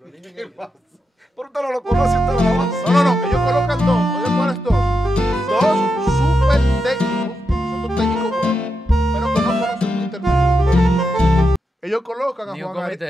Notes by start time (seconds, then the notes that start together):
1.85 G4
1.91 F1 F4
2.29 G4
2.38 F3 A3 C4 F4 A4
2.58 A#4
2.72 C5
2.86 F3 A3 C4 F4 A4
3.23 G4
3.32 A#1 F4
3.68 E4
3.79 F3 A#3 D4 F4
4.25 F3 A#3 D4 F4
4.70 G1 F4
5.05 G4
5.16 G3 B3 D4 F4 A4
5.32 B4
5.48 C5
5.60 G3 B3 D4 F4 A4
5.96 G4
6.07 C2 A#4
6.41 C5
6.52 G3 A#3 C4 E4 A#4
7.00 G3 A#3 C4 E4
7.49 D2 F4
7.89 G4
7.97 A3 C4 D4 F4 A4
8.15 A#4
8.31 C5
8.43 A3 C4 D4 F4
8.89 D2 A#4
9.24 C5
9.35 G3 A#3 D4 F4 D5
9.49 E5
9.62 F5
9.81 G3 A#3 D4 F4
10.24 C2 F4
10.59 G4
10.66 A4
10.72 F3 G3 C4 F4 A#4
10.77 A4
10.85 A#4
10.98 C5
11.14 A4
11.19 C2 E3 G3 C4 E4
11.37 G4